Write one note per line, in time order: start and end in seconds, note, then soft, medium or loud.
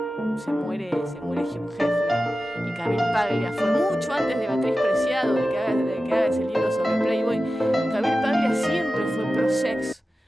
0.00 0.47 D4 medium
0.00 0.47 F4 medium
0.00 0.47 A#4 medium
0.00 1.17 A#4 medium
0.18 0.31 D2 loud
0.48 0.61 D3 medium
0.62 0.76 D2 loud
0.92 1.06 D3 medium
0.92 1.18 D4 medium
0.92 1.17 F4 medium
0.92 1.17 A#4 loud
1.22 1.35 F2 loud
1.36 1.62 D4 medium
1.36 1.62 F4 medium
1.36 1.62 A#4 loud
1.52 1.65 A#1 medium
1.80 1.95 A#1 loud
1.80 2.06 D4 medium
1.80 2.06 A4 medium
1.80 2.07 A#4 medium
1.80 2.11 D5 loud
2.10 2.25 A#2 loud
2.10 2.97 F5 loud
2.26 2.60 D4 medium
2.26 2.60 A4 medium
2.26 2.60 A#4 medium
2.56 2.69 A#1 medium
2.85 2.99 A#2 loud
2.85 3.11 D4 medium
2.85 3.11 A4 medium
2.85 3.11 A#4 medium
2.98 3.14 A#1 loud
2.98 3.60 F5 loud
3.30 3.43 A#2 loud
3.30 3.55 D4 medium
3.30 3.55 A4 medium
3.30 3.55 A#4 medium
3.58 3.73 D2 loud
3.58 4.20 D5 loud
3.74 4.00 D4 medium
3.74 4.00 A4 medium
3.74 4.00 A#4 medium
3.89 4.03 E2 medium
4.17 4.32 C2 loud
4.17 4.44 E4 medium
4.17 4.44 A4 medium
4.17 4.44 C5 medium
4.17 4.79 E5 loud
4.49 4.62 C3 medium
4.63 4.97 E4 medium
4.63 4.97 A4 medium
4.63 4.97 C5 medium
4.77 5.39 D5 loud
4.93 5.07 C2 loud
5.23 5.36 C3 loud
5.23 5.48 E4 medium
5.23 5.48 A4 medium
5.23 5.48 C5 medium
5.36 5.51 C2 loud
5.36 6.22 C5 medium
5.67 5.81 C3 loud
5.67 5.93 E4 medium
5.67 5.92 A4 medium
5.67 5.92 C5 medium
5.97 6.11 E2 medium
6.11 6.37 E4 medium
6.11 6.37 A4 medium
6.11 6.37 C5 loud
6.27 6.40 F2 loud
6.55 6.70 A1 loud
6.55 8.91 A3 medium
6.55 8.91 C4 medium
6.55 8.91 E4 medium
6.55 6.82 E4 medium
6.55 6.82 A4 medium
6.55 6.86 C5 medium
6.55 6.82 C5 medium
6.85 7.00 A2 loud
6.85 7.72 E5 loud
7.01 7.35 E4 medium
7.01 7.35 A4 medium
7.01 7.35 C5 medium
7.31 7.44 A1 medium
7.60 7.74 A2 loud
7.60 7.86 E4 medium
7.60 7.86 A4 medium
7.60 7.86 C5 medium
7.74 7.89 A1 loud
7.74 7.81 E5 loud
8.04 8.18 A2 loud
8.04 8.30 E4 medium
8.04 8.30 A4 medium
8.04 8.30 C5 medium
8.04 8.35 G5 loud
8.33 8.48 D2 medium
8.33 8.61 F5 loud
8.49 8.75 E4 medium
8.49 8.75 A4 medium
8.49 8.75 C5 medium
8.63 8.78 E2 medium
8.63 9.93 D#5 loud
8.94 9.08 C2 loud
8.94 9.93 C3 medium
8.94 9.93 G3 medium
8.94 9.93 A#3 medium
8.94 9.19 D#4 medium
8.94 9.93 D#4 medium
8.94 9.19 A#4 medium
8.94 9.19 C5 medium
9.24 9.37 C3 loud
9.38 9.72 D#4 medium
9.38 9.72 A#4 medium
9.38 9.72 C5 loud
9.68 9.82 C2 medium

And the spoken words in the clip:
se muere, se muere Hugh Hefner y Camil Paglia fue mucho antes de Beatriz Preciado, de que haga, de que haga ese libro sobre Playboy. Camil Paglia siempre fue pro sex,